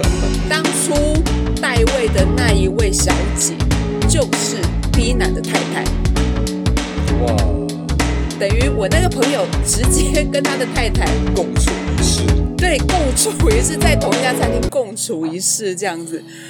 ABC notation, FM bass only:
X:1
M:4/4
L:1/16
Q:"Swing 16ths" 1/4=98
K:F#m
V:1 name="FM bass" clef=bass
F,,,3 z3 E,,,2 B,,, A,,, z B,,, z D,, E,, ^E,, | E,, z2 C,, B,,,2 z B,,, A,,, z A,, z3 A,,, =G,,, | F,,,3 z3 E,,,2 B,,, A,,, z B,,, z D,, E,, ^E,, | E,, z2 C,, B,,,2 z B,,, A,,, z A,, z3 A,,, =G,,, |
F,,,3 z3 E,,,2 B,,, A,,, z B,,, z D,, E,, ^E,, | E,, z2 C,, B,,,2 z B,,, A,,, z A,, z3 A,,, =G,,, |]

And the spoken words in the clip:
当初代位的那一位小姐，就是 B 男的太太。哇，等于我那个朋友直接 跟他的太太共处一室，对共处一室，在同一家餐厅共处一室这样子。